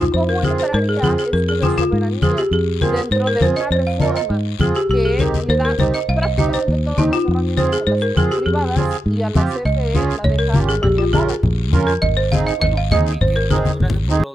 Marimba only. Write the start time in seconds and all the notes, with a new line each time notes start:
0.00 F4
0.14 C5
0.29 A#4
0.45 G#4
0.60 C5
0.74 A#4
0.89 G#4
1.04 G#4
1.19 G#4
1.33 A#4
1.49 G#4
1.63 F4
1.78 F4
2.23 G#4
2.38 G4
2.53 G#4
2.82 A#4
3.12 C5
3.27 A#4
3.42 C5
3.56 D#5
3.72 C5
3.87 F5
4.02 D#5
4.17 D#5
4.61 G#4
4.76 G4
4.91 G4
5.05 G#4
5.20 A#4
5.50 C5
5.65 A#4
5.80 C5
5.94 D#5
6.09 F5
6.23 D#5
6.38 D#5
6.54 C5
6.98 D#4
7.13 F4
7.57 C5
7.73 G#4
7.87 C5
8.02 A#4
8.17 G#4
8.32 G4
8.46 G#4
9.66 D#5
10.24 C#5
10.39 A#4
10.69 G#4
10.83 G4
10.98 F4
11.13 G#4
11.87 A#4
12.02 D#5
12.17 C5
12.32 F5
12.47 D#5
12.61 D#5
12.77 F5
12.92 D#5
13.21 C5
13.36 A#4
13.51 G#4